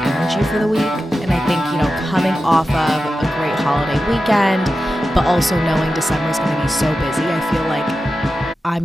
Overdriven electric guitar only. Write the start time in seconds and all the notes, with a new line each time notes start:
0.04 E2
0.39 E2
0.59 E2
0.76 D3
0.94 E2
1.13 E2
1.28 B2
1.45 D3
1.82 E2
1.99 E2
2.16 D3
2.35 E2
2.52 E2
2.69 B2
2.86 D3
3.22 E2 B2 E3 G#3 B3 E4
3.75 E3 G#3 B3 E4
3.93 E3 G#3 B3 E4
4.10 E3 G#3 B3 E4
4.28 E2 B2 E3 G#3 B3 E4
4.46 E3 G#3 B3 E4
4.64 E2 B2 E3 G#3 B3 E4
5.18 E3 G#3 B3 E4
5.36 E3 G#3 B3 E4
5.55 E3 G#3 B3 E4
5.72 E2 B2 E3 G#3 B3 E4
5.90 E3 G#3 B3 E4
6.09 A2 E3 A3 C#4 E4
6.62 A3 C#4 E4
6.79 E3 A3 C#4 E4
6.97 A3 C#4 E4
7.14 A2 E3 A3 C#4 E4
7.33 A3 C#4 E4
7.50 A2 E3 A3 C#4 E4
8.05 A3 C#4 E4
8.22 E3 A3 C#4 E4
8.38 A3 C#4 E4